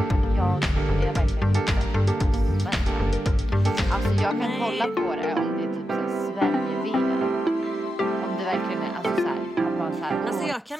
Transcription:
0.00 5.32 D3 medium
0.00 5.33 G3 medium
0.00 0.50 A#3 medium
0.00 5.33 A#3 medium
0.00 0.50 D4 medium
0.00 0.50 G4 medium
0.00 5.33 G4 medium
0.00 0.50 A4 medium
0.00 5.32 A4 medium
0.10 0.38 G1 loud
0.10 0.18 D4 medium
0.10 kick loud
0.23 0.31 A#3 medium
0.37 0.54 G2 loud
0.63 0.80 F1 medium
0.63 kick loud
0.63 snare medium
0.63 clap loud
0.76 1.29 A#3 medium
0.76 1.29 D4 medium
0.76 1.29 G4 medium
0.76 1.29 A4 loud
0.89 1.06 F#1 medium
1.02 1.10 A#4 medium
1.15 1.32 G1 loud
1.15 1.23 A#4 loud
1.15 kick loud
1.15 closed hi-hat medium
1.28 closed hi-hat medium
1.42 1.59 G2 medium
1.42 1.50 G4 medium
1.54 1.64 A#3 loud
1.54 1.64 D4 medium
1.54 1.64 G4 medium
1.54 1.64 A4 loud
1.54 closed hi-hat medium
1.68 1.85 G1 loud
1.68 1.94 A#3 medium
1.68 1.76 A#3 medium
1.68 1.94 G4 medium
1.68 kick loud
1.68 snare loud
1.68 clap loud
1.68 closed hi-hat medium
1.81 closed hi-hat medium
1.94 2.11 G2 loud
1.94 2.02 A4 medium
2.07 2.60 A#3 medium
2.07 2.60 D4 medium
2.07 2.60 G4 medium
2.07 2.15 G4 medium
2.07 2.60 A4 medium
2.07 closed hi-hat soft
2.20 2.48 G1 loud
2.20 2.28 D4 medium
2.20 kick loud
2.20 closed hi-hat medium
2.34 2.42 A#3 medium
2.34 closed hi-hat soft
2.47 2.64 G2 loud
2.60 closed hi-hat soft
2.73 2.90 F1 loud
2.73 kick loud
2.73 snare medium
2.73 clap loud
2.73 closed hi-hat medium
2.86 3.39 A#3 medium
2.86 3.39 D4 medium
2.86 3.39 G4 medium
2.86 3.39 A4 loud
2.86 closed hi-hat medium
2.99 3.17 F#1 medium
3.13 3.21 A#4 medium
3.13 closed hi-hat medium
3.26 3.43 G1 loud
3.26 3.34 A#4 loud
3.26 kick loud
3.26 closed hi-hat medium
3.39 closed hi-hat medium
3.52 3.69 G2 medium
3.52 3.60 G4 medium
3.65 3.74 A#3 medium
3.65 3.74 D4 medium
3.65 3.74 G4 medium
3.65 3.74 A4 loud
3.65 closed hi-hat medium
3.78 3.95 G1 loud
3.78 4.05 A#3 medium
3.78 3.86 A#3 medium
3.78 4.05 D4 medium
3.78 4.05 G4 medium
3.78 kick loud
3.78 snare loud
3.78 clap loud
3.78 closed hi-hat medium
3.92 closed hi-hat soft
4.05 4.22 G2 medium
4.05 4.13 A4 medium
4.18 4.71 A#3 medium
4.18 4.71 D4 medium
4.18 4.26 G4 medium
4.18 4.71 G4 medium
4.18 4.71 A4 medium
4.18 closed hi-hat medium
4.31 4.39 D4 medium
4.44 4.52 A#3 medium
4.84 4.96 A4 loud
4.97 5.36 A#3 medium
4.97 5.36 D4 medium
4.97 5.34 F4 loud
4.97 5.36 G4 medium
4.97 5.37 A4 loud
5.23 5.31 A#4 medium
5.36 5.72 G3 medium
5.36 5.72 B3 medium
5.36 5.72 C4 medium
5.36 6.38 E4 loud
5.36 5.72 E4 medium
5.36 9.54 G4 medium
5.36 5.72 G4 medium
5.36 9.53 E5 medium
5.36 7.19 B5 medium
5.36 9.53 C6 medium
5.89 6.24 G3 medium
5.89 6.24 B3 medium
5.89 6.24 C4 medium
5.89 6.24 E4 medium
5.89 6.24 G4 medium
6.41 6.77 G3 medium
6.41 6.77 B3 medium
6.41 6.77 C4 medium
6.41 6.54 D4 medium
6.41 6.77 E4 medium
6.41 6.77 G4 loud
6.54 6.91 C4 loud
6.94 7.19 G3 medium
6.94 7.21 B3 medium
6.94 7.48 C4 loud
6.94 7.19 C4 medium
6.94 7.20 E4 medium
6.94 7.20 G4 medium
7.21 7.84 G3 medium
7.21 7.84 A3 medium
7.21 7.84 C4 medium
7.21 7.84 E4 medium
7.21 7.84 G4 medium
7.21 9.55 A5 medium
7.47 8.01 E4 loud
7.99 8.35 G3 medium
7.99 8.35 A3 medium
7.99 8.35 C4 medium
7.99 8.35 E4 medium
7.99 9.08 G4 loud
7.99 8.35 G4 medium
8.52 8.87 G3 medium
8.52 8.87 A3 medium
8.52 8.88 C4 medium
8.52 8.88 E4 medium
8.52 8.88 G4 medium
9.05 9.40 G3 medium
9.05 9.40 A3 medium
9.05 9.40 C4 medium
9.05 9.40 E4 medium
9.05 9.40 G4 medium
9.05 9.11 A4 loud
9.18 9.59 F4 loud
9.57 9.93 F3 medium
9.57 10.53 F3 medium
9.57 9.93 G3 medium
9.57 9.93 C4 medium
9.57 9.93 D4 medium
9.57 10.53 E4 loud
9.57 9.93 G4 medium
9.57 10.53 D5 medium
9.57 10.53 G5 medium
10.10 10.45 F3 medium
10.10 10.45 G3 medium
10.10 10.45 C4 medium
10.10 10.45 D4 medium
10.10 10.45 G4 medium

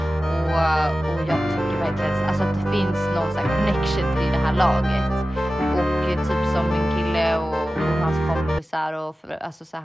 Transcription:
0.00 1.19 D#2 medium
0.00 1.19 D#3 medium
0.00 1.18 G3 soft
0.00 1.19 A#3 soft
0.00 1.20 G4 medium
0.00 0.19 A#4 medium
0.00 0.18 D5 medium
0.22 0.47 A#4 medium
0.22 0.47 D#5 medium
0.48 0.74 D#5 medium
0.48 0.73 G5 medium
0.75 1.01 A#4 medium
0.75 1.01 D#5 medium
1.03 1.16 A#4 medium
1.03 1.15 D5 medium
1.16 1.23 C5 soft
1.16 1.22 D#5 medium
1.28 3.35 G1 medium
1.28 3.34 G2 medium
1.28 3.35 B2 soft
1.28 3.34 D3 medium
1.28 3.34 G3 soft
1.28 1.55 D5 medium
1.28 1.57 F5 medium
1.32 3.36 F4 medium
1.57 1.82 A4 medium
1.57 1.82 C5 medium
1.83 1.90 B4 medium
1.83 1.90 D5 medium
1.98 2.35 C5 medium
1.98 2.35 D#5 medium
2.39 2.51 B4 medium
2.39 2.50 D5 medium
2.65 2.90 G4 medium
2.65 2.90 B4 medium
2.93 3.18 B4 medium
2.93 3.20 D5 medium
3.19 3.32 A4 medium
3.19 3.31 C5 medium
3.34 3.46 B4 medium
3.34 3.47 D5 medium
3.43 5.49 C2 medium
3.43 5.50 C2 medium
3.43 5.49 C3 medium
3.43 5.48 D#3 medium
3.43 5.49 G3 soft
3.43 5.50 C4 soft
3.43 5.50 G4 medium
3.43 3.71 D#5 medium
3.49 3.72 C5 medium
3.73 3.98 G4 medium
3.73 3.97 A#4 medium
4.02 4.13 G4 medium
4.02 4.13 C5 medium
4.15 4.52 A#4 medium
4.15 4.51 D5 medium
4.56 4.80 C5 medium
4.56 4.79 D#5 medium
4.83 5.07 D#5 medium
4.83 5.07 G5 medium
5.10 5.22 G4 medium
5.10 5.21 D5 medium
5.36 5.48 A4 medium
5.36 5.48 C5 medium
5.49 5.73 A4 medium
5.49 5.73 D5 medium
5.59 7.67 D2 medium
5.59 7.67 D3 medium
5.59 7.66 F#3 soft
5.59 7.67 A3 soft
5.59 7.68 F#4 medium
5.77 6.13 C5 medium
5.77 6.13 D#5 medium
6.16 6.23 A4 medium
6.16 6.22 D5 medium
6.29 6.66 A4 medium
6.29 6.70 C5 medium
6.70 7.20 A4 medium
6.70 7.20 D5 medium
7.24 7.36 A4 medium
7.24 7.36 D5 medium
7.52 7.64 A4 medium
7.52 7.64 C5 medium
7.66 7.78 A#4 medium
7.66 7.79 D5 medium
7.77 8.59 D#2 medium
7.77 8.59 D#3 medium
7.77 8.59 G3 soft
7.77 8.59 A#3 soft
7.77 8.59 F4 medium
7.77 8.04 A#4 medium
7.77 8.04 D#5 medium
8.06 8.31 G4 medium
8.06 8.34 A#4 medium
8.35 8.40 G4 medium
8.35 8.40 C5 medium
8.48 8.59 A#4 medium
8.48 8.59 D5 medium

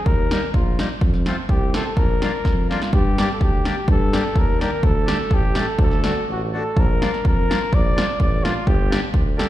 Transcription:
0.06 0.37 D#2 medium
0.06 0.53 A#4 loud
0.06 kick medium
0.30 0.41 G3 medium
0.30 0.41 A#3 medium
0.30 0.41 D#4 medium
0.30 snare medium
0.53 0.85 A#1 medium
0.53 0.87 F4 medium
0.53 kick medium
0.78 0.89 G3 medium
0.78 0.89 A#3 soft
0.78 0.89 D#4 medium
0.78 snare medium
1.01 1.32 F2 medium
1.01 kick medium
1.14 snare soft
1.26 1.36 A3 medium
1.26 1.37 C4 medium
1.26 1.37 F4 medium
1.26 snare medium
1.49 1.80 C2 medium
1.49 1.76 G4 medium
1.49 kick medium
1.73 1.84 A3 medium
1.73 1.84 C4 medium
1.73 1.85 F4 medium
1.73 1.84 A4 medium
1.73 snare medium
1.85 1.97 A4 medium
1.96 2.28 A#1 medium
1.96 2.70 A#4 medium
1.96 kick medium
2.22 2.32 A#3 medium
2.22 2.32 D4 soft
2.22 2.32 F4 medium
2.22 snare medium
2.45 2.76 F2 medium
2.45 kick medium
2.45 snare soft
2.69 2.80 A#3 medium
2.69 2.80 D4 medium
2.69 2.81 F4 medium
2.69 2.92 F4 medium
2.69 snare soft
2.82 snare soft
2.93 3.24 G2 loud
2.93 3.32 G4 medium
2.93 kick medium
3.18 3.28 A#3 medium
3.18 3.29 D4 medium
3.18 3.29 G4 medium
3.18 snare medium
3.33 3.44 A4 medium
3.41 3.72 D2 medium
3.41 3.89 G4 medium
3.41 kick medium
3.64 3.75 A#3 medium
3.64 3.76 D4 soft
3.64 3.76 G4 medium
3.64 snare medium
3.88 4.19 G2 loud
3.88 4.40 A4 medium
3.88 kick medium
4.12 4.23 A#3 medium
4.12 4.23 D4 medium
4.12 4.23 G4 medium
4.12 snare medium
4.36 4.67 D#2 medium
4.36 4.62 A#4 medium
4.36 kick medium
4.59 4.70 A#3 medium
4.59 4.70 D4 soft
4.59 4.71 G4 medium
4.59 snare medium
4.63 4.86 A#4 medium
4.83 5.14 D2 medium
4.83 5.36 A4 medium
4.83 kick medium
5.06 5.17 A3 medium
5.06 5.18 D4 medium
5.06 5.18 G4 medium
5.06 snare medium
5.30 5.62 A1 medium
5.30 5.62 G4 loud
5.30 kick medium
5.55 5.66 A3 medium
5.55 5.66 D4 medium
5.55 5.66 G4 medium
5.55 snare medium
5.61 5.81 A4 medium
5.79 6.10 D2 loud
5.79 6.26 A4 medium
5.79 kick medium
5.92 snare soft
6.03 6.14 A3 medium
6.03 6.14 D4 medium
6.03 6.14 F#4 medium
6.03 snare medium
6.28 6.59 A1 medium
6.28 6.42 F#4 medium
6.52 6.63 A3 medium
6.52 6.63 D4 medium
6.52 6.63 F#4 medium
6.57 6.81 A4 medium
6.77 7.08 A#1 loud
6.77 7.26 A#4 medium
6.77 kick medium
7.00 7.11 A#3 medium
7.00 7.11 D4 medium
7.00 7.12 F4 medium
7.00 snare medium
7.14 snare soft
7.25 7.56 F2 medium
7.25 7.76 A#4 medium
7.25 kick medium
7.48 7.59 A#3 medium
7.48 7.59 D4 medium
7.48 7.60 F4 medium
7.48 snare medium
7.73 8.03 A#1 medium
7.73 8.20 D5 loud
7.73 kick medium
7.96 8.06 A#3 medium
7.96 8.06 D4 medium
7.96 8.06 F4 medium
7.96 snare medium
8.20 8.50 A1 medium
8.20 8.45 D5 loud
8.20 kick medium
8.43 8.53 A#3 medium
8.43 8.54 D4 medium
8.43 8.68 F4 medium
8.43 8.54 F4 medium
8.43 snare medium
8.67 8.97 G1 loud
8.67 9.11 G4 loud
8.67 kick medium
8.89 9.00 A#3 medium
8.89 9.00 D4 medium
8.89 9.01 G4 medium
8.89 snare medium
9.14 9.44 D2 medium
9.14 kick medium
9.37 9.47 A#3 medium
9.37 9.47 D4 medium
9.37 9.48 G4 medium
9.37 9.48 A4 medium
9.37 snare medium

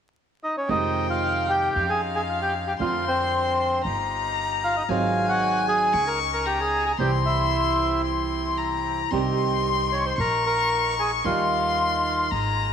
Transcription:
0.43 0.56 D#4 soft
0.43 0.56 D#5 medium
0.57 0.69 C#4 soft
0.57 0.70 C#5 medium
0.69 1.70 F2 medium
0.69 1.74 C3 medium
0.69 1.74 D#3 medium
0.69 1.70 G#3 medium
0.69 1.75 G#3 medium
0.69 1.75 C4 medium
0.69 1.70 D#4 soft
0.69 1.07 D#4 medium
0.69 1.70 F4 medium
0.69 2.25 F4 medium
0.69 1.07 D#5 medium
0.69 1.71 G5 medium
1.10 1.46 F4 medium
1.10 1.51 F5 medium
1.49 1.86 G4 medium
1.49 1.90 G5 medium
1.75 2.75 F2 medium
1.75 2.75 C#4 medium
1.75 2.75 D#4 medium
1.75 2.75 F4 medium
1.75 2.77 F5 medium
1.89 2.01 G#4 medium
1.89 2.01 G#5 medium
2.15 2.21 G#4 medium
2.15 2.22 G#5 medium
2.29 2.41 F4 soft
2.29 2.41 F5 medium
2.42 2.53 G4 medium
2.42 2.54 G5 medium
2.67 2.73 G4 medium
2.67 2.74 G5 medium
2.79 3.80 F2 medium
2.79 3.84 D3 medium
2.79 3.80 C4 medium
2.79 3.84 C4 medium
2.79 3.80 D4 soft
2.79 3.05 F4 medium
2.79 3.85 F4 medium
2.79 3.80 A#4 medium
2.79 3.05 F5 medium
2.79 3.81 C6 medium
3.07 3.82 C4 medium
3.07 3.82 C5 medium
3.85 4.84 G1 medium
3.85 4.84 D#4 medium
3.85 4.84 F4 medium
3.85 4.84 G4 medium
3.85 4.91 A#5 medium
4.64 4.76 F4 soft
4.64 4.76 F5 medium
4.77 4.83 D#4 soft
4.77 4.83 D#5 medium
4.89 5.89 G#1 medium
4.89 5.93 D#3 medium
4.89 5.93 F#3 medium
4.89 5.89 F#3 medium
4.89 5.89 C4 soft
4.89 5.94 C4 medium
4.89 5.94 D#4 medium
4.89 5.27 F4 medium
4.89 5.89 G#4 medium
4.89 5.94 G#4 medium
4.89 5.30 F5 medium
4.89 5.95 G#5 medium
5.29 5.65 F#4 medium
5.29 5.65 F#5 medium
5.68 6.05 G#4 medium
5.68 6.09 G#5 medium
5.93 6.94 C#2 medium
5.93 6.95 C#4 medium
5.93 6.95 D#4 medium
5.93 6.95 G#4 medium
5.93 6.47 C#6 medium
6.07 6.19 A#4 medium
6.07 6.19 A#5 medium
6.33 6.46 A#4 medium
6.33 6.46 A#5 medium
6.46 6.59 G4 soft
6.46 6.59 G5 medium
6.46 6.99 A#5 medium
6.60 6.85 G#4 medium
6.60 6.84 G#5 medium
6.86 6.92 G#4 soft
6.86 6.92 G#5 medium
6.98 9.02 C2 medium
6.98 9.09 C3 medium
6.98 9.11 E3 medium
6.98 9.11 G3 medium
6.98 9.02 C4 medium
6.98 9.11 C4 medium
6.98 9.02 E4 medium
6.98 9.12 E4 medium
6.98 7.12 G4 soft
6.98 9.02 G4 medium
6.98 7.11 G5 medium
6.98 8.04 C6 medium
7.26 8.02 E4 medium
7.26 8.02 E5 medium
8.05 8.59 C6 medium
8.58 9.12 A#5 medium
9.11 10.14 C2 medium
9.11 10.17 C3 medium
9.11 10.18 D#3 medium
9.11 10.18 G3 medium
9.11 10.14 C4 medium
9.11 10.18 C4 medium
9.11 10.14 D#4 soft
9.11 10.14 G4 medium
9.11 10.19 G4 medium
9.11 10.18 C6 medium
9.92 10.05 C#5 medium
9.92 10.06 C#6 medium
10.06 10.18 C5 soft
10.06 10.19 C6 medium
10.18 11.20 A#1 medium
10.18 11.20 A#3 medium
10.18 11.20 D#4 medium
10.18 11.20 F4 medium
10.18 10.44 A#4 medium
10.18 10.45 A#5 medium
10.18 11.26 C#6 medium
10.46 10.95 A#4 medium
10.46 11.01 A#5 medium
10.99 11.11 G#4 soft
10.99 11.11 G#5 medium
11.24 12.26 D#2 medium
11.24 12.30 D#3 medium
11.24 12.30 G3 medium
11.24 12.26 G3 soft
11.24 12.27 D#4 soft
11.24 12.31 D#4 medium
11.24 12.27 F4 medium
11.24 12.28 F4 soft
11.24 12.31 F4 medium
11.24 12.28 F5 medium
11.24 12.32 C6 medium
12.31 12.73 G#1 medium
12.31 12.73 A#3 medium
12.31 12.73 D#4 medium
12.31 12.73 G#4 medium
12.31 12.73 A#5 medium

